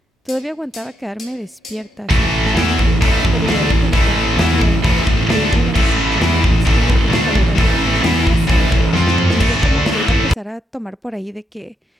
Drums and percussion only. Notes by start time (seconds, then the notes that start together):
0.29 closed hi-hat
0.74 closed hi-hat
1.20 closed hi-hat
1.65 closed hi-hat
2.11 kick, open hi-hat
2.46 snare
2.57 snare, open hi-hat
2.79 kick
3.02 kick, open hi-hat
3.25 kick
3.48 snare, open hi-hat
3.70 kick
3.93 kick, open hi-hat
4.39 snare, open hi-hat
4.61 kick
4.84 kick, open hi-hat
5.07 kick
5.30 snare, open hi-hat
5.53 kick
5.76 kick, crash
6.11 snare
6.21 snare, open hi-hat
6.44 kick
6.67 kick, open hi-hat
6.90 kick
7.13 snare, open hi-hat
7.35 kick
7.58 kick, open hi-hat
7.94 snare
8.04 snare, open hi-hat
8.27 kick
8.49 kick, open hi-hat
8.72 kick
8.95 snare
9.07 snare
9.18 mid tom
9.30 snare
9.41 kick, crash
9.63 kick
9.86 snare, open hi-hat
10.08 kick